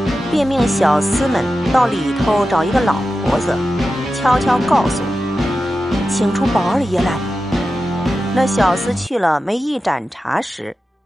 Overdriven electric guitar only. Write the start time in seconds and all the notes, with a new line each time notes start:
0.06 A#2 A#3
0.33 G2
0.58 G2 G3
1.12 F2 F3
1.64 C3 C4
1.91 C#3 C#4
2.18 G2 G3
2.71 G2 G3
3.25 F2 F3
3.78 C3 C4
4.04 C#3 C#4
4.30 G2 G3
4.85 G2 G3
5.37 F2 F3
5.91 G2 G3
6.44 A#2 A#3
6.72 G2
6.99 G2 G3
7.52 F2 F3
8.06 G2 G3
8.59 A#2 A#3
8.86 G2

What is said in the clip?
便命小厮们到里头找一个老婆子，悄悄告诉，请出宝二爷来。那小厮去了，没一盏茶时，